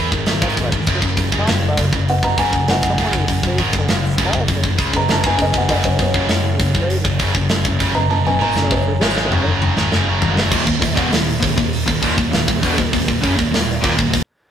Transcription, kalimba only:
0, 0, Header, 1, 2, 480
1, 0, Start_track
1, 0, Tempo, 602410
1, 700, Time_signature, 4, 2, 24, 8
1, 11337, End_track
2, 0, Start_track
2, 0, Title_t, "Kalimba"
2, 0, Program_c, 0, 108
2, 0, Note_on_c, 0, 68, 94
2, 196, Note_off_c, 0, 68, 0
2, 1670, Note_on_c, 0, 78, 102
2, 1777, Note_off_c, 0, 78, 0
2, 1785, Note_on_c, 0, 82, 98
2, 1894, Note_off_c, 0, 82, 0
2, 1904, Note_on_c, 0, 80, 93
2, 2135, Note_off_c, 0, 80, 0
2, 2157, Note_on_c, 0, 78, 108
2, 3556, Note_off_c, 0, 78, 0
2, 3957, Note_on_c, 0, 82, 98
2, 4060, Note_off_c, 0, 82, 0
2, 4080, Note_on_c, 0, 81, 88
2, 4182, Note_off_c, 0, 81, 0
2, 4195, Note_on_c, 0, 80, 97
2, 4300, Note_off_c, 0, 80, 0
2, 4318, Note_on_c, 0, 75, 100
2, 4421, Note_off_c, 0, 75, 0
2, 4444, Note_on_c, 0, 78, 94
2, 4544, Note_off_c, 0, 78, 0
2, 4546, Note_on_c, 0, 75, 88
2, 4655, Note_off_c, 0, 75, 0
2, 4662, Note_on_c, 0, 73, 99
2, 4772, Note_off_c, 0, 73, 0
2, 4790, Note_on_c, 0, 73, 107
2, 5716, Note_off_c, 0, 73, 0
2, 6333, Note_on_c, 0, 82, 97
2, 6448, Note_off_c, 0, 82, 0
2, 6458, Note_on_c, 0, 81, 84
2, 6571, Note_off_c, 0, 81, 0
2, 6587, Note_on_c, 0, 80, 95
2, 6695, Note_off_c, 0, 80, 0
2, 6708, Note_on_c, 0, 82, 91
2, 6937, Note_off_c, 0, 82, 0
2, 6947, Note_on_c, 0, 73, 100
2, 7410, Note_off_c, 0, 73, 0
2, 11337, End_track
0, 0, End_of_file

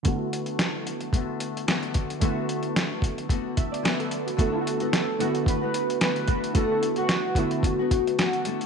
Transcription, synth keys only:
0, 0, Header, 1, 2, 480
1, 0, Start_track
1, 0, Key_signature, 2, "major"
1, 0, Tempo, 541516
1, 46, Time_signature, 4, 2, 24, 8
1, 7668, End_track
2, 0, Start_track
2, 0, Title_t, "Synth keys"
2, 0, Program_c, 0, 88
2, 26, Note_on_c, 0, 50, 58
2, 38, Note_on_c, 0, 57, 50
2, 45, Note_on_c, 0, 59, 54
2, 58, Note_on_c, 0, 64, 51
2, 69, Note_on_c, 0, 66, 65
2, 228, Control_c, 0, 64, 127
2, 1921, Note_off_c, 0, 50, 0
2, 1927, Note_off_c, 0, 57, 0
2, 1930, Note_off_c, 0, 59, 0
2, 1937, Note_off_c, 0, 64, 0
2, 1942, Note_off_c, 0, 66, 0
2, 1950, Note_on_c, 0, 50, 62
2, 1965, Note_on_c, 0, 57, 56
2, 1970, Note_on_c, 0, 59, 53
2, 1988, Note_on_c, 0, 64, 53
2, 1995, Note_on_c, 0, 66, 67
2, 3157, Note_off_c, 0, 66, 0
2, 3170, Note_on_c, 0, 76, 53
2, 3294, Note_off_c, 0, 76, 0
2, 3297, Note_on_c, 0, 74, 62
2, 3400, Note_off_c, 0, 74, 0
2, 3410, Note_on_c, 0, 71, 59
2, 3534, Note_off_c, 0, 71, 0
2, 3545, Note_on_c, 0, 69, 60
2, 3770, Note_off_c, 0, 69, 0
2, 3780, Note_on_c, 0, 66, 52
2, 3843, Note_off_c, 0, 50, 0
2, 3850, Note_off_c, 0, 57, 0
2, 3853, Note_off_c, 0, 59, 0
2, 3862, Note_off_c, 0, 64, 0
2, 3882, Note_on_c, 0, 50, 57
2, 3886, Note_on_c, 0, 57, 57
2, 3893, Note_off_c, 0, 66, 0
2, 3893, Note_on_c, 0, 59, 56
2, 3898, Note_on_c, 0, 64, 52
2, 3900, Control_c, 0, 64, 0
2, 3903, Note_on_c, 0, 66, 67
2, 3981, Note_off_c, 0, 50, 0
2, 3983, Note_off_c, 0, 57, 0
2, 3986, Note_off_c, 0, 59, 0
2, 3989, Note_off_c, 0, 64, 0
2, 3992, Note_off_c, 0, 66, 0
2, 4003, Note_on_c, 0, 50, 62
2, 4010, Note_on_c, 0, 57, 59
2, 4012, Note_on_c, 0, 59, 60
2, 4018, Note_on_c, 0, 64, 60
2, 4026, Note_on_c, 0, 65, 55
2, 4074, Note_off_c, 0, 65, 0
2, 4076, Control_c, 0, 64, 127
2, 4086, Note_on_c, 0, 66, 70
2, 4447, Note_off_c, 0, 50, 0
2, 4451, Note_off_c, 0, 57, 0
2, 4452, Note_off_c, 0, 59, 0
2, 4455, Note_off_c, 0, 64, 0
2, 4489, Note_off_c, 0, 66, 0
2, 4598, Note_on_c, 0, 50, 75
2, 4599, Note_on_c, 0, 57, 71
2, 4605, Note_on_c, 0, 59, 68
2, 4613, Note_on_c, 0, 64, 71
2, 4619, Note_on_c, 0, 66, 86
2, 5308, Note_off_c, 0, 50, 0
2, 5309, Note_off_c, 0, 57, 0
2, 5312, Note_off_c, 0, 59, 0
2, 5316, Note_off_c, 0, 64, 0
2, 5319, Note_off_c, 0, 66, 0
2, 5794, Note_on_c, 0, 50, 64
2, 5801, Note_on_c, 0, 57, 56
2, 5806, Note_on_c, 0, 59, 55
2, 5809, Note_on_c, 0, 64, 55
2, 5821, Note_on_c, 0, 66, 67
2, 5897, Note_off_c, 0, 50, 0
2, 5901, Note_off_c, 0, 57, 0
2, 5903, Note_off_c, 0, 59, 0
2, 5905, Note_off_c, 0, 64, 0
2, 5911, Note_off_c, 0, 66, 0
2, 5933, Note_on_c, 0, 50, 62
2, 5938, Note_on_c, 0, 57, 59
2, 5945, Note_on_c, 0, 59, 60
2, 5953, Note_on_c, 0, 64, 60
2, 5955, Note_on_c, 0, 66, 71
2, 6373, Note_off_c, 0, 50, 0
2, 6375, Note_off_c, 0, 57, 0
2, 6378, Note_off_c, 0, 59, 0
2, 6382, Note_off_c, 0, 64, 0
2, 6384, Note_off_c, 0, 66, 0
2, 6531, Note_on_c, 0, 50, 68
2, 6533, Note_on_c, 0, 57, 59
2, 6538, Note_on_c, 0, 59, 57
2, 6546, Note_on_c, 0, 64, 62
2, 6555, Note_on_c, 0, 66, 71
2, 7236, Note_off_c, 0, 50, 0
2, 7237, Note_off_c, 0, 57, 0
2, 7239, Note_off_c, 0, 59, 0
2, 7243, Note_off_c, 0, 64, 0
2, 7248, Note_off_c, 0, 66, 0
2, 7668, End_track
0, 0, End_of_file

